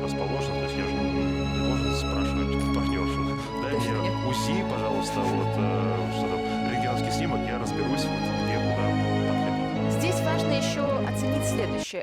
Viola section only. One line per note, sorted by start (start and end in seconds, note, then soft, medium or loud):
0.00 3.41 G#3 soft
0.00 3.41 C#4 soft
3.45 7.66 A3 soft
3.45 8.66 C#4 soft
7.67 9.73 D#3 medium
8.69 9.77 C4 medium
9.77 10.87 E3 medium
9.77 10.87 C#4 medium
10.87 11.83 G#3 soft
10.87 11.83 C4 soft